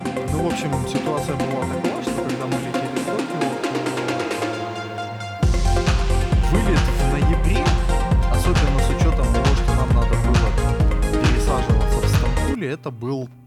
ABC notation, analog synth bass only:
X:1
M:4/4
L:1/16
Q:1/4=134
K:Fm
V:1 name="Analog synth bass" clef=bass
z2 F,,, z3 F,,, z3 F,,, F,,, z2 F,, z | z2 B,,, z3 B,,, z3 B,,, B,,, z2 B,, z | z2 A,,, z3 A,,, z8 z | z2 F,,, z3 F,,, z3 F,, F,,, z2 F,,, z |
z2 F,,, z3 F,,, z3 F,, F,,, z2 F,,, z | z2 B,,, z3 B,,, z3 B,, B,,, z2 B,,, z | z2 A,,, z3 A,,, z3 A,,, A,,, z2 E,, z |]